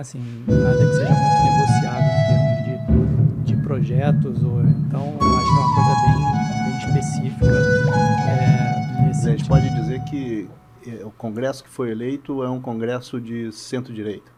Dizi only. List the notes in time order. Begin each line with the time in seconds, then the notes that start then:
0.49 B4
1.08 G#5
1.68 F#5
1.91 F#5
1.96 E5
5.21 C#6
5.49 B5
5.77 G#5
6.33 F#5
7.41 B4
7.88 B5
7.93 G#5
8.18 F#5
8.27 E5 F#5
9.50 F#5